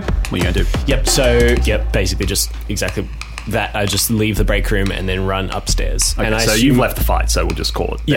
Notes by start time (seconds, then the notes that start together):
0.08 F1, kick
0.25 finger snap, closed hi-hat
0.41 kick, closed hi-hat
0.58 E1, closed hi-hat
0.74 finger snap, kick
0.91 E1, closed hi-hat, mid tom
1.07 snare, closed hi-hat
1.16 mid tom
1.24 B1, closed hi-hat
1.40 B1, closed hi-hat
1.48 closed hi-hat
1.57 B1, finger snap
1.65 closed hi-hat
1.73 A1
2.23 finger snap
2.88 finger snap
3.21 finger snap
3.38 finger snap
3.87 finger snap
3.93 finger snap
3.98 finger snap
4.37 F1
4.86 finger snap
5.52 finger snap
5.69 E1
6.02 finger snap
7.01 A1
7.50 finger snap